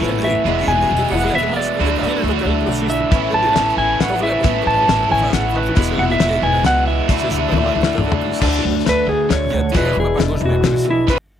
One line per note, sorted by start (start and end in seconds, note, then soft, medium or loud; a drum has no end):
0.00 0.36 A1 medium
0.00 0.44 A2 medium
0.00 0.45 E3 medium
0.00 0.23 E3 medium
0.00 0.44 A3 loud
0.00 0.24 B3 medium
0.00 0.45 C#4 loud
0.00 0.24 C#4 medium
0.00 0.45 A4 loud
0.00 0.43 B4 medium
0.00 0.28 C#5 medium
0.00 0.44 A5 medium
0.00 0.44 C#6 medium
0.05 0.22 E4 medium
0.23 0.46 B3 soft
0.23 0.47 C#4 soft
0.23 0.45 E4 soft
0.23 0.69 E5 medium
0.45 0.63 E1 medium
0.45 0.90 E2 medium
0.45 0.90 B2 medium
0.45 1.78 E3 medium
0.45 0.90 F#3 medium
0.45 0.90 G#3 medium
0.45 0.91 B3 medium
0.45 0.92 E4 medium
0.45 1.77 G#4 loud
0.45 1.79 G#4 medium
0.45 1.78 E6 medium
0.49 1.78 F#5 medium
0.67 0.85 E1 medium
0.67 1.09 G#5 loud
0.90 1.08 E1 loud
0.90 1.12 F#3 medium
0.90 1.13 G#3 medium
0.90 1.12 B3 medium
0.90 1.12 E4 medium
1.11 1.29 E1 medium
1.11 1.32 F#3 soft
1.11 1.33 G#3 soft
1.11 1.33 B3 soft
1.11 1.34 E4 medium
1.11 1.34 F#5 medium
1.33 1.69 E1 medium
1.33 1.78 F#3 medium
1.33 1.78 G#3 medium
1.33 1.79 B3 medium
1.33 1.81 E4 medium
1.33 1.56 E5 medium
1.56 2.93 D5 medium
1.79 1.96 D2 medium
1.79 2.24 D3 medium
1.79 2.22 F#3 medium
1.79 2.24 A3 medium
1.79 2.24 D4 medium
1.79 2.25 E4 medium
1.79 3.11 F#4 loud
1.79 3.11 D5 medium
1.79 3.11 F#5 medium
1.79 3.11 E6 medium
2.01 2.18 D2 medium
2.23 2.41 D2 loud
2.23 2.65 F#3 medium
2.23 2.66 A3 medium
2.23 2.66 D4 medium
2.23 2.69 E4 medium
2.45 2.62 D2 medium
2.66 3.02 B1 medium
2.66 2.89 F#3 medium
2.66 2.89 A3 medium
2.66 2.89 D4 medium
2.66 2.88 E4 medium
2.89 3.13 A3 soft
2.89 3.13 D4 soft
2.89 3.12 E4 medium
2.89 3.35 E5 medium
3.11 3.29 A1 medium
3.11 3.56 A2 medium
3.11 3.56 E3 medium
3.11 4.43 A3 medium
3.11 3.56 B3 medium
3.11 3.56 C#4 medium
3.11 3.57 E4 medium
3.11 5.75 B4 medium
3.11 5.75 A5 medium
3.11 5.75 C#6 medium
3.11 kick loud
3.11 closed hi-hat medium
3.33 3.51 A1 medium
3.33 3.78 A5 loud
3.56 3.73 A1 medium
3.56 3.78 E3 medium
3.56 3.78 B3 medium
3.56 3.78 C#4 medium
3.56 3.77 E4 medium
3.56 snare medium
3.56 closed hi-hat medium
3.77 3.95 A1 medium
3.77 4.01 C#4 soft
3.77 4.00 E4 soft
3.77 4.01 G#5 medium
3.81 4.00 B3 soft
4.00 4.35 A1 medium
4.00 4.22 E3 medium
4.00 4.23 B3 medium
4.00 4.23 C#4 medium
4.00 4.21 E4 medium
4.00 4.23 F#5 medium
4.00 snare medium
4.00 closed hi-hat medium
4.22 4.43 B3 soft
4.22 4.43 C#4 soft
4.22 4.44 E4 soft
4.22 4.68 E5 medium
4.43 4.62 A1 loud
4.43 4.88 A2 medium
4.43 4.87 E3 medium
4.43 5.76 A3 loud
4.43 4.88 B3 medium
4.43 4.89 C#4 medium
4.43 4.90 E4 medium
4.43 kick loud
4.43 closed hi-hat medium
4.66 4.84 A1 medium
4.66 5.11 A5 loud
4.88 5.06 A1 loud
4.88 5.10 E3 medium
4.88 5.10 B3 medium
4.88 5.09 C#4 medium
4.88 5.08 E4 medium
4.88 snare medium
4.88 closed hi-hat medium
5.09 5.28 A1 medium
5.09 5.30 B3 soft
5.09 5.31 C#4 soft
5.09 5.32 E4 soft
5.09 5.34 G#5 medium
5.31 5.68 A1 medium
5.31 5.54 E3 medium
5.31 5.53 B3 medium
5.31 5.52 C#4 medium
5.31 5.51 E4 medium
5.31 5.56 F#5 medium
5.31 snare medium
5.31 closed hi-hat medium
5.52 5.75 B3 soft
5.52 5.76 C#4 soft
5.52 5.76 E4 soft
5.56 6.01 B4 medium
5.75 5.94 E1 medium
5.75 6.20 E2 medium
5.75 6.21 B2 medium
5.75 7.07 E3 loud
5.75 6.18 F#3 medium
5.75 6.18 G#3 medium
5.75 6.19 B3 loud
5.75 6.20 E4 medium
5.75 7.09 G#4 medium
5.75 8.40 F#5 medium
5.75 8.40 E6 medium
5.75 kick loud
5.75 closed hi-hat medium
5.98 6.16 E1 medium
5.98 6.04 F#5 loud
6.12 6.45 E5 loud
6.18 6.38 E1 medium
6.18 6.42 F#3 medium
6.18 6.42 G#3 medium
6.18 6.42 B3 medium
6.18 6.41 E4 medium
6.18 snare medium
6.18 closed hi-hat medium
6.42 6.60 E1 loud
6.42 6.62 F#3 soft
6.42 6.64 G#3 soft
6.42 6.65 B3 soft
6.42 6.65 E4 soft
6.42 6.66 G#5 medium
6.63 6.99 C#2 medium
6.63 6.87 F#3 medium
6.63 6.87 G#3 medium
6.63 6.87 B3 medium
6.63 6.86 E4 medium
6.63 6.87 F#5 loud
6.63 snare medium
6.63 closed hi-hat medium
6.87 7.08 F#3 soft
6.87 7.10 G#3 soft
6.87 7.10 B3 soft
6.87 7.10 E4 soft
6.87 7.94 E5 medium
7.09 7.27 D2 medium
7.09 7.54 D3 medium
7.09 7.51 F#3 medium
7.09 7.52 A3 medium
7.09 7.52 D4 medium
7.09 7.54 E4 loud
7.09 8.41 F#4 loud
7.09 8.41 D5 medium
7.09 kick loud
7.09 closed hi-hat medium
7.31 7.49 D2 medium
7.52 7.70 D2 loud
7.52 7.75 F#3 medium
7.52 7.76 A3 medium
7.52 7.75 D4 medium
7.52 7.74 E4 medium
7.52 high tom medium
7.75 7.93 D2 medium
7.75 7.96 A3 soft
7.75 7.97 D4 medium
7.75 7.98 E4 medium
7.83 snare medium
7.96 8.34 D2 medium
7.96 8.39 F#3 medium
7.96 8.40 A3 medium
7.96 8.40 D4 medium
7.96 8.42 E4 medium
7.96 mid tom medium
8.12 floor tom loud
8.40 8.62 D2 medium
8.40 8.83 D3 medium
8.40 8.84 A3 loud
8.40 8.86 D4 loud
8.40 8.85 F#4 medium
8.40 9.74 A4 medium
8.40 9.74 F#5 medium
8.40 kick loud
8.40 crash loud
8.64 8.84 D2 medium
8.64 8.84 D3 medium
8.64 8.84 A3 medium
8.84 9.06 D2 loud
8.84 9.08 D3 medium
8.84 9.08 A3 medium
8.84 9.08 D4 medium
8.84 9.07 F#4 medium
8.84 snare medium
8.84 closed hi-hat medium
8.89 9.10 B4 medium
9.07 9.27 D2 medium
9.07 9.28 D3 medium
9.07 9.29 A3 soft
9.07 9.30 D4 soft
9.07 9.30 F#4 soft
9.07 9.31 G#4 medium
9.29 9.50 D2 medium
9.29 9.52 D3 medium
9.29 9.53 A3 soft
9.29 9.52 D4 medium
9.29 9.51 F#4 medium
9.29 9.75 C#5 medium
9.29 snare medium
9.29 closed hi-hat medium
9.51 9.73 D2 medium
9.51 9.72 D3 medium
9.51 9.74 A3 soft
9.51 9.74 D4 soft
9.51 9.75 F#4 soft
9.73 9.95 E1 medium
9.73 10.19 E2 medium
9.73 10.19 B2 medium
9.73 10.18 E3 medium
9.73 10.18 G#3 medium
9.73 10.20 D4 medium
9.73 10.21 E4 medium
9.73 11.07 G#4 medium
9.73 11.18 E5 medium
9.73 kick loud
9.73 closed hi-hat medium
9.77 9.98 B4 medium
9.95 10.16 E1 medium
9.95 10.17 E2 medium
9.95 10.17 B2 medium
10.00 10.20 G#4 medium
10.18 10.39 E1 medium
10.18 10.39 E2 medium
10.18 10.39 B2 medium
10.18 10.41 E3 medium
10.18 10.42 G#3 medium
10.18 10.41 D4 medium
10.18 10.41 E4 medium
10.18 snare medium
10.18 closed hi-hat medium
10.41 10.61 E1 medium
10.41 10.62 E2 medium
10.41 10.62 B2 medium
10.41 10.62 E3 soft
10.41 10.63 G#3 soft
10.41 10.64 D4 soft
10.41 10.64 E4 soft
10.45 10.87 F#4 medium
10.62 11.08 B1 medium
10.62 10.83 E2 medium
10.62 10.84 B2 medium
10.62 10.86 E3 medium
10.62 10.87 G#3 soft
10.62 10.86 D4 medium
10.62 10.86 E4 medium
10.62 snare medium
10.62 closed hi-hat medium
10.85 11.06 E2 medium
10.85 11.06 B2 medium
10.85 11.10 G#3 soft
10.85 11.09 D4 soft
10.85 11.09 E4 soft
10.89 11.08 E3 soft
10.89 11.10 E4 medium
11.08 11.18 C2 loud
11.08 11.18 C3 medium
11.08 11.18 E3 medium
11.08 11.18 G3 medium
11.08 11.18 D4 medium
11.08 11.18 E4 medium
11.08 11.18 B4 medium
11.08 11.18 C5 medium
11.08 kick loud
11.08 closed hi-hat medium